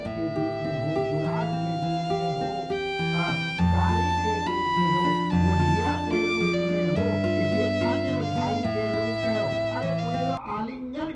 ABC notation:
X:1
M:4/4
L:1/8
Q:1/4=69
K:Am
V:1 name="Violin"
e3 f3 g2 | a2 b2 a2 d' d | e3 f e3 f |]
V:2 name="Nylon-string guitar"
(3A,, G C (3G E, C (3E, G C (3G E, C | (3F,, F D (3F F, D (3F,, F D (3F F, D | (3G,, F B, (3F D, B, (3A,, E C (3E E, C |]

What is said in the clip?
के रूप में हो, गुलाल के रूप में हो गाड़ी के रूप में हो, गुजिया के रूप में हो, किसी अन्य मिठाई के रूप में हो, अरे कोई तो आलिंगन